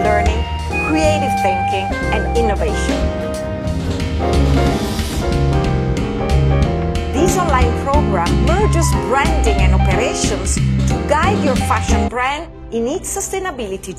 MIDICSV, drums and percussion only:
0, 0, Header, 1, 2, 480
1, 0, Start_track
1, 0, Tempo, 328587
1, 76, Time_signature, 3, 2, 24, 8
1, 17654, End_track
2, 0, Start_track
2, 0, Title_t, "Drums"
2, 68, Note_on_c, 9, 46, 39
2, 214, Note_off_c, 9, 46, 0
2, 376, Note_on_c, 9, 51, 67
2, 378, Note_on_c, 9, 36, 74
2, 522, Note_off_c, 9, 51, 0
2, 524, Note_off_c, 9, 36, 0
2, 858, Note_on_c, 9, 46, 35
2, 1004, Note_off_c, 9, 46, 0
2, 1034, Note_on_c, 9, 46, 36
2, 1180, Note_off_c, 9, 46, 0
2, 1518, Note_on_c, 9, 46, 40
2, 1664, Note_off_c, 9, 46, 0
2, 1999, Note_on_c, 9, 42, 42
2, 2145, Note_off_c, 9, 42, 0
2, 2484, Note_on_c, 9, 46, 38
2, 2630, Note_off_c, 9, 46, 0
2, 2789, Note_on_c, 9, 38, 36
2, 2935, Note_off_c, 9, 38, 0
2, 2960, Note_on_c, 9, 46, 40
2, 3106, Note_off_c, 9, 46, 0
2, 3433, Note_on_c, 9, 42, 45
2, 3579, Note_off_c, 9, 42, 0
2, 3735, Note_on_c, 9, 46, 31
2, 3881, Note_off_c, 9, 46, 0
2, 3909, Note_on_c, 9, 46, 38
2, 4055, Note_off_c, 9, 46, 0
2, 4215, Note_on_c, 9, 51, 64
2, 4217, Note_on_c, 9, 38, 68
2, 4361, Note_off_c, 9, 51, 0
2, 4363, Note_off_c, 9, 38, 0
2, 4876, Note_on_c, 9, 42, 49
2, 5022, Note_off_c, 9, 42, 0
2, 5361, Note_on_c, 9, 46, 38
2, 5507, Note_off_c, 9, 46, 0
2, 5525, Note_on_c, 9, 38, 25
2, 5671, Note_off_c, 9, 38, 0
2, 5686, Note_on_c, 9, 38, 39
2, 5832, Note_off_c, 9, 38, 0
2, 5837, Note_on_c, 9, 51, 58
2, 5983, Note_off_c, 9, 51, 0
2, 6325, Note_on_c, 9, 44, 50
2, 6325, Note_on_c, 9, 51, 59
2, 6471, Note_off_c, 9, 44, 0
2, 6471, Note_off_c, 9, 51, 0
2, 6491, Note_on_c, 9, 38, 27
2, 6626, Note_on_c, 9, 51, 39
2, 6637, Note_off_c, 9, 38, 0
2, 6647, Note_on_c, 9, 38, 41
2, 6772, Note_off_c, 9, 51, 0
2, 6793, Note_off_c, 9, 38, 0
2, 6812, Note_on_c, 9, 51, 52
2, 6958, Note_off_c, 9, 51, 0
2, 7286, Note_on_c, 9, 51, 59
2, 7433, Note_off_c, 9, 51, 0
2, 7586, Note_on_c, 9, 36, 40
2, 7732, Note_off_c, 9, 36, 0
2, 7774, Note_on_c, 9, 44, 48
2, 7774, Note_on_c, 9, 51, 50
2, 7920, Note_off_c, 9, 44, 0
2, 7920, Note_off_c, 9, 51, 0
2, 8072, Note_on_c, 9, 51, 45
2, 8218, Note_off_c, 9, 51, 0
2, 8241, Note_on_c, 9, 51, 51
2, 8387, Note_off_c, 9, 51, 0
2, 8716, Note_on_c, 9, 51, 59
2, 8863, Note_off_c, 9, 51, 0
2, 9193, Note_on_c, 9, 44, 47
2, 9193, Note_on_c, 9, 51, 59
2, 9339, Note_off_c, 9, 44, 0
2, 9339, Note_off_c, 9, 51, 0
2, 9674, Note_on_c, 9, 51, 51
2, 9820, Note_off_c, 9, 51, 0
2, 10154, Note_on_c, 9, 51, 60
2, 10300, Note_off_c, 9, 51, 0
2, 10635, Note_on_c, 9, 44, 51
2, 10635, Note_on_c, 9, 51, 64
2, 10637, Note_on_c, 9, 38, 37
2, 10781, Note_off_c, 9, 44, 0
2, 10781, Note_off_c, 9, 51, 0
2, 10783, Note_off_c, 9, 38, 0
2, 10936, Note_on_c, 9, 36, 51
2, 10938, Note_on_c, 9, 51, 42
2, 11083, Note_off_c, 9, 36, 0
2, 11084, Note_off_c, 9, 51, 0
2, 11124, Note_on_c, 9, 51, 52
2, 11270, Note_off_c, 9, 51, 0
2, 11590, Note_on_c, 9, 51, 57
2, 11736, Note_off_c, 9, 51, 0
2, 12067, Note_on_c, 9, 44, 62
2, 12067, Note_on_c, 9, 51, 66
2, 12213, Note_off_c, 9, 44, 0
2, 12213, Note_off_c, 9, 51, 0
2, 12375, Note_on_c, 9, 51, 68
2, 12521, Note_off_c, 9, 51, 0
2, 13033, Note_on_c, 9, 51, 60
2, 13179, Note_off_c, 9, 51, 0
2, 13514, Note_on_c, 9, 44, 59
2, 13514, Note_on_c, 9, 51, 64
2, 13660, Note_off_c, 9, 44, 0
2, 13660, Note_off_c, 9, 51, 0
2, 13818, Note_on_c, 9, 51, 43
2, 13819, Note_on_c, 9, 38, 33
2, 13964, Note_off_c, 9, 51, 0
2, 13966, Note_off_c, 9, 38, 0
2, 14002, Note_on_c, 9, 51, 56
2, 14148, Note_off_c, 9, 51, 0
2, 14476, Note_on_c, 9, 51, 54
2, 14622, Note_off_c, 9, 51, 0
2, 14955, Note_on_c, 9, 44, 53
2, 14955, Note_on_c, 9, 51, 71
2, 14957, Note_on_c, 9, 38, 37
2, 15101, Note_off_c, 9, 44, 0
2, 15101, Note_off_c, 9, 51, 0
2, 15103, Note_off_c, 9, 38, 0
2, 15261, Note_on_c, 9, 36, 52
2, 15265, Note_on_c, 9, 51, 41
2, 15407, Note_off_c, 9, 36, 0
2, 15411, Note_off_c, 9, 51, 0
2, 15442, Note_on_c, 9, 51, 57
2, 15588, Note_off_c, 9, 51, 0
2, 15746, Note_on_c, 9, 38, 35
2, 15892, Note_off_c, 9, 38, 0
2, 15923, Note_on_c, 9, 51, 59
2, 16069, Note_off_c, 9, 51, 0
2, 16405, Note_on_c, 9, 51, 57
2, 16551, Note_off_c, 9, 51, 0
2, 16567, Note_on_c, 9, 38, 28
2, 16713, Note_off_c, 9, 38, 0
2, 16730, Note_on_c, 9, 38, 44
2, 16876, Note_off_c, 9, 38, 0
2, 16885, Note_on_c, 9, 44, 52
2, 16885, Note_on_c, 9, 51, 68
2, 17031, Note_off_c, 9, 44, 0
2, 17031, Note_off_c, 9, 51, 0
2, 17185, Note_on_c, 9, 51, 45
2, 17331, Note_off_c, 9, 51, 0
2, 17359, Note_on_c, 9, 51, 60
2, 17506, Note_off_c, 9, 51, 0
2, 17654, End_track
0, 0, End_of_file